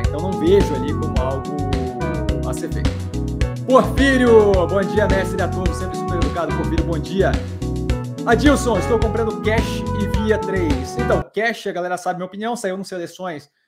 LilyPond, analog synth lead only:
\new Staff \with { instrumentName = "Analog synth lead" } { \time 4/4 \key fis \minor \tempo 4 = 107 gis'8. a'8. fis'8 fis'4. dis'8~ | dis'8 r2 r8 fis'4 | gis'8. a'8. fis'8 fis'4. dis'8~ | dis'8 r2 r8 fis'8 gis'8~ |
gis'8. b'8. b'8 a'4 fis'8. fis'16 | }